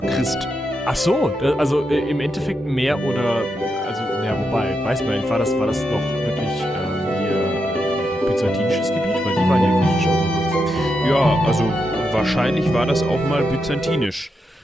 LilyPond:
<<
  \new Staff \with { instrumentName = "Violin" } { \time 3/4 \key g \major \tempo 4 = 129 e''8 fis''8 e''8 d''8 c''8. a'16 | a'4 g'4 r4 | d''4. g''8 fis''4 | e''4. d''8 c''4 |
d''4. g''8 fis''4 | e''4. d''8 b'4 | \key e \minor e''4. b''8 a''4 | g''4. c'''8 b''4 |
a''8 g''8 fis''8 d''8 dis''4 | dis''4 e''4. r8 | }
  \new Staff \with { instrumentName = "Cello" } { \time 3/4 \key g \major e'2 e'4 | d'2~ d'8 r8 | b'2 a'4 | g'2 e'4 |
fis'4 b'4 a'4~ | a'4 g'2 | \key e \minor b'2. | g'2 fis'4 |
fis'4 a'4 fis'4 | g'4 a'8 g'8 b'8 a'8 | }
  \new Staff \with { instrumentName = "Grand piano" } { \time 3/4 \key g \major <c, e' g' c''>2. | <d, d' g' b'>4 <d, d' g' b'>4 <d, d' fis' a'>4 | g,8 <d' g' b'>4 <d' g' b'>4 <d' g' b'>8 | c,8 <c' g'>4 <c' g'>4 <c' g'>8 |
d,8 <a d' fis'>4 <a d' fis'>4 <a d' fis'>8 | g,8 <b d' g'>4 <b d' g'>4 <b d' g'>8 | \key e \minor g,8 <b e' b'>4 <b e' b'>8 fis,8 <b dis' b'>8 | e,8 <g e' b'>4 <g e' b'>8 d,8 <a fis' d''>8 |
a,,8 <a fis' c''>4 <a fis' c''>8 b,,8 <a fis' c''>8 | e,8 <g g' b'>4 <g g' b'>4 <g g' b'>8 | }
>>